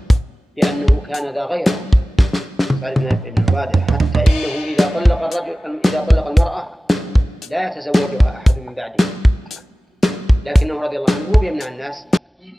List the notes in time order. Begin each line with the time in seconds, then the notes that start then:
0.10 kick, closed hi-hat
0.62 snare, closed hi-hat
0.88 kick
1.14 closed hi-hat
1.66 snare, closed hi-hat
1.93 kick
2.19 kick, snare
2.33 snare
2.59 snare
2.70 high tom
2.96 high tom
3.11 mid tom
3.37 mid tom
3.48 mid tom
3.74 mid tom
3.88 floor tom
4.00 floor tom
4.15 floor tom
4.26 kick, crash
4.78 snare, closed hi-hat
5.05 kick
5.32 closed hi-hat
5.84 snare, closed hi-hat
6.10 kick
6.37 kick, closed hi-hat
6.89 snare, closed hi-hat
7.15 kick
7.42 closed hi-hat
7.94 snare, closed hi-hat
8.20 kick
8.46 kick, closed hi-hat
8.99 snare, closed hi-hat
9.25 kick
9.51 closed hi-hat
10.03 snare, closed hi-hat
10.29 kick
10.56 kick, closed hi-hat
11.07 snare, closed hi-hat
11.34 kick
11.61 closed hi-hat
12.13 snare, closed hi-hat